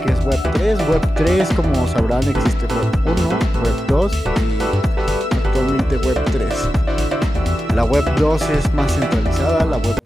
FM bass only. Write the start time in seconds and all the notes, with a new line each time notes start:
0.08 E2
0.32 D2
0.45 D2
0.92 E1
1.27 E2
1.64 E2
1.98 A1
2.22 G2
2.35 G1
2.83 A2
2.93 G1
3.17 E2
3.54 A1
3.65 A1
3.89 G1
4.12 D2
4.26 D1
4.73 G2
5.08 G1
5.45 G1
5.79 D2
6.03 C2
6.16 C2
6.64 D1
6.74 C2
6.98 A1
7.35 D2
7.46 E2
7.70 E2
7.94 D2
8.07 D2
8.54 E1
8.89 E2
9.26 E2
9.60 A1
9.84 G2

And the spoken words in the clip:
que es Web 3. Web 3, como sabrán, existe Web 1, Web 2 y actualmente Web 3. La Web 2 es más centralizada, la Web